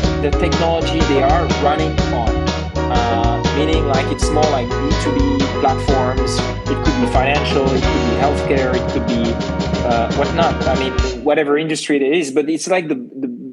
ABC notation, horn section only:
X:1
M:4/4
L:1/16
Q:"Swing" 1/4=123
K:Ebm
V:1 name="Horn section"
[G,B,EB] z4 z [G,B,EB] z [G,B,EB]2 z6 | [G,B,EB] z4 z [G,B,EB] z [G,B,EB]2 z6 | [A,CGc] z4 z [A,CGc] z [A,CGc]2 z6 | [A,CGc] z4 z [A,CGc] z [A,CGc]2 z6 |
[G,B,EB]16- | [G,B,EB]8- [G,B,EB]2 z6 |]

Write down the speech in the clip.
the technology they are running on. Uh, meaning like it's more like B2B platforms. It could be financial, it could be healthcare, it could be uh, whatnot. I mean, whatever industry it is, but it's like the, the,